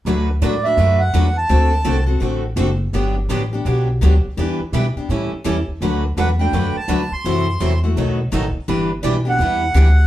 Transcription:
0.05 upright bass D2, steel-string acoustic guitar D3 F#3 A3 D4 F#4 B4
0.41 upright bass A2, steel-string acoustic guitar D3 F#3 A3 D4 F#4 B4, accordion D5
0.64 steel-string acoustic guitar A3 D4 F#4 B4, accordion E5
0.77 upright bass F#2, steel-string acoustic guitar D3 F#3 A3 D4 F#4 B4
1.00 accordion F#5
1.14 upright bass E2, steel-string acoustic guitar D3 F#3 A3 D4 F#4 B4
1.37 accordion A5
1.49 upright bass D2, steel-string acoustic guitar D3 A3 C4 F#4 A4
1.84 upright bass C2, steel-string acoustic guitar D3 A3 C4 F#4 A4
2.06 steel-string acoustic guitar C4 F#4 A4
2.20 upright bass A1, steel-string acoustic guitar D3 A3 C4 F#4 A4
2.56 upright bass F#1, steel-string acoustic guitar D3 A3 C4 F#4 A4
2.93 upright bass G1, steel-string acoustic guitar D3 F#3 B3 D4 G4
3.29 upright bass A1, steel-string acoustic guitar D3 F#3 B3 D4 G4
3.53 steel-string acoustic guitar B3 D4 G4
3.65 upright bass B1, steel-string acoustic guitar D3 F#3 B3 D4 G4
4.01 upright bass D2, steel-string acoustic guitar D3 F#3 B3 D4 G4
4.25 muted upright bass stroke
4.37 upright bass E2, steel-string acoustic guitar E3 G3 B3 D4 E4 G4 B4
4.60 muted upright bass stroke
4.72 upright bass B2, steel-string acoustic guitar E3 G3 B3 D4 E4 G4 B4
4.96 steel-string acoustic guitar B3 D4 G4, muted upright bass stroke
5.09 upright bass A2, steel-string acoustic guitar E3 G3 C#4 E4 A4
5.31 muted upright bass stroke
5.44 upright bass E2, steel-string acoustic guitar E3 G3 C#4 E4 A4
5.68 muted upright bass stroke
5.81 upright bass D2, steel-string acoustic guitar D3 F#3 A3 D4 F#4 B4
6.17 upright bass E2, steel-string acoustic guitar D3 F#3 A3 D4 F#4 B4, accordion F#5
6.39 steel-string acoustic guitar A3 D4 F#4 B4, accordion G5
6.53 upright bass F#2, steel-string acoustic guitar D3 F#3 A3 D4 F#4 B4
6.75 accordion A5, muted upright bass stroke
6.88 upright bass D2, steel-string acoustic guitar D3 F#3 A3 D4 F#4 B4
7.11 accordion C6, muted upright bass stroke
7.24 upright bass F#2, steel-string acoustic guitar C3 E3 F#3 A3 C4 E4 F#4 A4
7.60 upright bass E2, steel-string acoustic guitar C3 E3 F#3 A3 C4 E4 F#4 A4
7.84 steel-string acoustic guitar A3 E4 F#4
7.96 upright bass B1, steel-string acoustic guitar B2 D#3 F#3 A3 B3 D#4 F#4 A4
8.32 upright bass A1, steel-string acoustic guitar B2 D#3 F#3 A3 B3 D#4 F#4 A4
8.55 muted upright bass stroke
8.68 upright bass G1, steel-string acoustic guitar E3 G3 B3 D4 E4 G4 B4
9.03 upright bass B1, steel-string acoustic guitar E3 G3 B3 D4 E4 G4 B4, accordion D5
9.25 steel-string acoustic guitar B3 D4 G4
9.29 accordion F#5
9.39 upright bass E2, steel-string acoustic guitar E3 G3 B3 D4 E4 G4 B4
9.74 upright bass D2, steel-string acoustic guitar E3 G3 B3 D4 E4 G4 B4

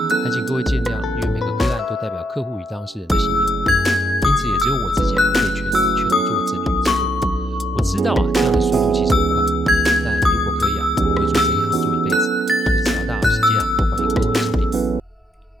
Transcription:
Already playing: tine electric piano D#3 E3 B3 C#4 D#4 G#4, synth bell E6
0.10 tine electric piano F#3 B3 C#4 E4 A4, synth bell F#6, closed hi-hat
0.48 closed hi-hat
0.66 808-style bass A1, kick
0.85 cross-stick, closed hi-hat
1.04 clean electric guitar A4
1.22 808-style bass A2, kick, closed hi-hat
1.41 clean electric guitar B4
1.60 clean electric guitar C#5, kick, snare
1.79 clean electric guitar E5
3.10 808-style bass F#1, tine electric piano F#3 G#3 C#4 E4 G#4, synth bell E6, kick, closed hi-hat
3.17 tine electric piano A3
3.48 closed hi-hat
3.66 808-style bass F#2, synth bell G#6, kick
3.85 snare, closed hi-hat
4.22 808-style bass F#1, synth bell D#6, kick, closed hi-hat
4.60 synth bell E6, closed hi-hat
4.97 808-style bass F#1, tine electric piano F#3 A3 C#4 E4 B4, kick, closed hi-hat
5.17 synth bell F#6, cross-stick
5.34 snare, closed hi-hat
5.72 tine electric piano F#3 A3 C#4 E4 F#4, synth bell E6, open hi-hat
6.10 tine electric piano F#3 B3 C#4 E4 A4, synth bell D#6, closed hi-hat
6.47 closed hi-hat
6.66 808-style bass B1, kick
6.85 synth bell C#6, snare, closed hi-hat
7.22 808-style bass B1, kick, closed hi-hat
7.60 closed hi-hat
7.79 808-style bass F#2, kick
7.98 tine electric piano F#3 B3 C#4 E4 G#4, closed hi-hat
8.16 808-style bass G#1, kick, cross-stick
8.35 tine electric piano F#3 B3 C4 E4 G#4 F#5, snare, closed hi-hat
8.54 808-style bass G#1, kick
8.72 tine electric piano F#3 B3 C4 E4 G#4 E5, open hi-hat
9.09 808-style bass C#2, tine electric piano E3 B3 C#4 D#4 G4, synth bell E6, kick, closed hi-hat
9.18 tine electric piano G#4
9.48 closed hi-hat
9.66 808-style bass C#2, synth bell G#6, kick
9.85 snare, closed hi-hat
10.22 808-style bass C#2, synth bell D#6, kick, closed hi-hat
10.60 synth bell E6, closed hi-hat
10.97 808-style bass C#2, tine electric piano E3 B3 C#4 D#4 G4, kick, closed hi-hat
11.05 tine electric piano G#4
11.17 cross-stick
11.34 synth bell E6, snare, closed hi-hat
11.54 808-style bass G#2
11.72 tine electric piano E3 B3 C#4 D#4 F#4, open hi-hat
12.10 tine electric piano F#3 B3 C#4 E4 A4, synth bell F#6, closed hi-hat
12.48 synth bell A6, closed hi-hat
12.66 808-style bass A1, kick
12.85 snare, closed hi-hat
13.22 808-style bass A2, synth bell F#6, kick, open hi-hat
13.43 synth bell E6
13.60 808-style bass G#1, closed hi-hat
13.79 808-style bass A1, kick
13.98 tine electric piano F#3 B3 C#4 E4 G#4, closed hi-hat
14.06 tine electric piano A4
14.10 closed hi-hat
14.16 808-style bass A2, kick, cross-stick
14.22 closed hi-hat
14.35 snare, closed hi-hat
14.54 808-style bass A1, kick
14.72 tine electric piano F#3 B3 C#4 E4 B4, open hi-hat

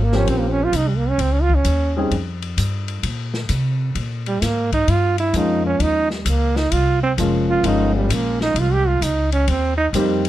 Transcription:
Already playing: upright bass G#1
0.04 trombone A#3
0.12 upright piano F3 A#3 C4 C#4 G4, snare
0.17 trombone C#4
0.27 upright bass A#1, trombone C4, ride
0.40 trombone A#3
0.51 trombone C#4
0.64 trombone F4
0.72 upright bass C2, hi-hat pedal, ride
0.76 trombone D#4
0.89 trombone G3
0.97 trombone A#3
1.10 trombone C#4
1.18 upright bass C#2, trombone C4, ride
1.33 trombone C#4
1.42 trombone F4
1.49 kick
1.55 trombone C#4
1.65 upright bass D#2, hi-hat pedal, ride
1.96 upright piano G3 C4 C#4 D#4 G#4
2.11 upright bass F2, ride
2.42 ride
2.57 upright bass G2, hi-hat pedal, ride
2.88 ride
3.03 upright bass A#2, ride
3.34 snare
3.49 upright bass C3, hi-hat pedal, ride
3.95 upright bass A#2, ride
4.26 trombone G3, ride
4.42 upright bass G#2, trombone A#3, snare, hi-hat pedal, ride
4.72 trombone D#4, kick, ride
4.88 upright bass G2, trombone F4, ride
5.18 trombone E4, ride
5.33 upright bass F2, upright piano F3 G#3 A#3 C#4 F4, trombone D#4, hi-hat pedal, ride
5.67 trombone C#4
5.79 upright bass D#2, trombone D#4, ride
6.10 trombone G3, snare
6.25 upright bass C#2, hi-hat pedal, ride
6.29 trombone A#3
6.56 trombone D#4, snare
6.72 upright bass C2, trombone F4, ride
7.03 trombone C4
7.18 upright bass F1, upright piano F3 G#3 A#3 C#4 F4, hi-hat pedal, ride
7.50 trombone F4
7.63 upright bass G1, upright piano F3 G#3 A#3 C#4 F4, trombone D#4, ride
7.96 trombone G3
8.09 upright bass A#1, trombone A#3, hi-hat pedal, ride
8.41 trombone D#4, snare
8.54 upright bass C2, ride
8.60 trombone F4
8.73 trombone G4
8.88 trombone F4
9.01 upright bass C#2, trombone D#4, hi-hat pedal, ride
9.32 trombone C#4, ride
9.48 upright bass D#2, trombone C4, ride
9.78 trombone D#4
9.93 upright bass F2, upright piano G3 A#3 C4 D#4 G4, hi-hat pedal, ride
10.25 ride

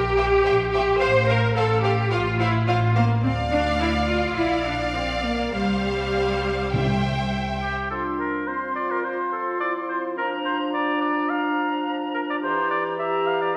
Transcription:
Already playing: double bass section A#1, cello section G4, viola section G4
0.17 violin section C5 E5 G5
0.45 double bass section A#1, violin section C5 E5 G5
0.72 cello section G4, viola section G4, violin section C5 E5 G5
1.00 double bass section A1, viola section C5, violin section C5 F5, cello section C5
1.28 viola section A#4, cello section A#4, violin section C5 F5
1.56 double bass section A1, viola section A4, cello section A4, violin section C5 F5
1.83 viola section G4, cello section G4, violin section C5 F5
2.11 double bass section A1, cello section F4, viola section F4, violin section C5 F5
2.40 cello section E4, viola section E4, violin section C5 F5
2.67 double bass section A1, cello section F4, viola section F4, violin section C5 F5
2.95 cello section A#3, viola section A#3, violin section C5 F5
3.22 double bass section D2, cello section C4, viola section C4, violin section D5 F5
3.52 cello section D4, viola section D4
3.80 cello section E4, viola section E4
4.08 cello section F4, viola section F4
4.36 double bass section A#1, viola section E4, cello section E4, violin section D5 F5
4.65 cello section D4, viola section D4
4.94 viola section C4, cello section C4
5.23 viola section A#3, cello section A#3
5.53 double bass section C2, viola section G3, cello section G3, violin section C5 F5
6.73 timpani C3, violin section C5 E5 G5
7.62 oboe G4
7.91 bassoon F3, french horn section D4, clarinet F4, oboe A4, flute C6
8.19 oboe A#4
8.47 french horn section C4, clarinet F4, oboe C5, flute C6
8.76 oboe D5
8.91 oboe A#4
9.04 clarinet F4, oboe C5, flute C6
9.33 oboe A4
9.60 clarinet E4, oboe D5
9.89 oboe C5
10.17 clarinet D4, french horn section D4, oboe A#4, flute A#5
10.45 oboe C5
10.74 clarinet D4, oboe D5, flute A#5
11.01 oboe D5
11.30 clarinet D4, oboe F5, flute A#5
12.14 oboe A#4
12.30 oboe D5
12.42 bassoon E3, french horn section E4, clarinet G4, oboe C5, flute A#5
12.71 oboe D5
12.99 clarinet G4, french horn section G4, oboe E5, flute A#5
13.27 oboe F5
13.41 oboe D5

